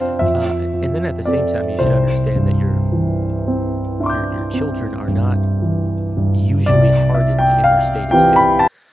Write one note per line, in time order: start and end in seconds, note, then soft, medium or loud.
0.00 0.19 F2 soft
0.00 0.25 F3 soft
0.00 0.25 C4 soft
0.00 0.25 D4 soft
0.00 0.21 C5 medium
0.00 0.25 F5 medium
0.00 0.25 G5 medium
0.19 1.77 F2 soft
0.19 1.25 E5 medium
0.74 1.59 F3 soft
1.25 1.78 C4 soft
1.25 1.78 A4 soft
1.25 1.81 D5 medium
1.79 6.64 C2 soft
1.79 5.06 C5 medium
2.36 3.25 G2 soft
2.92 3.79 E3 soft
3.48 4.33 C4 soft
4.00 4.86 D4 soft
4.00 6.64 E5 soft
4.00 6.65 C6 soft
4.06 6.67 D6 soft
4.06 6.69 G6 soft
4.54 5.39 C4 soft
5.08 5.94 G2 soft
5.62 6.48 E3 soft
6.17 6.69 G2 soft
6.66 8.11 C2 soft
6.66 7.17 D5 medium
7.14 7.40 E5 medium
7.39 7.65 G5 medium
7.64 8.13 F5 medium
8.11 8.68 E3 soft
8.11 8.68 C4 soft
8.11 8.68 G4 soft
8.11 8.68 B4 soft
8.11 8.37 G5 medium
8.36 8.62 B5 medium
8.59 8.68 A5 medium